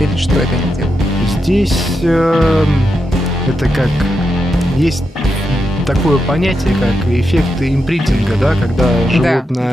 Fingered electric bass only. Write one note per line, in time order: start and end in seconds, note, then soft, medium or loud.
0.12 0.28 F1 medium
0.30 0.62 F1 medium
0.64 0.81 F1 medium
0.82 0.98 F1 medium
1.00 1.33 G1 medium
1.34 1.67 F1 medium
1.71 1.85 F1 medium
1.86 2.20 F1 medium
2.42 2.91 G1 medium
2.93 3.10 F1 medium
3.12 3.45 F1 medium
3.47 3.64 F1 medium
3.64 3.98 D1 loud
4.00 4.17 G1 medium
4.18 4.51 F1 loud
4.53 4.70 F1 medium
4.72 5.04 F1 medium
5.24 5.74 G1 loud
5.77 5.94 F1 medium
5.95 6.28 F1 medium
6.31 6.47 F1 medium
6.48 6.64 F1 medium
6.66 6.99 G1 medium
7.00 7.34 F1 medium
7.37 7.53 F1 loud
7.54 7.87 F1 medium
8.07 8.57 G1 medium
8.60 8.77 F1 medium
8.79 9.11 F1 medium
9.12 9.28 F1 medium